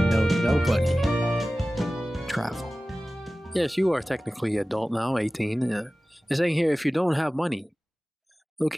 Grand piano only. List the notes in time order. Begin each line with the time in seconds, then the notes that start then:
Already playing: A#3 D4 F4 G4 D5
1.03 A#3 D4 F4 A#4 D5
1.77 B3 D4 F4 G#4
1.81 D5
2.52 A#3 C4 E4 G4 C5
3.98 A#3 D4 F#4 C5 F5
5.46 A#3 D4 F4 A#4 A5
5.57 C5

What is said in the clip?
know nobody, travel. Yes, you are technically adult now, 18. Uh, it's saying here if you don't have money, look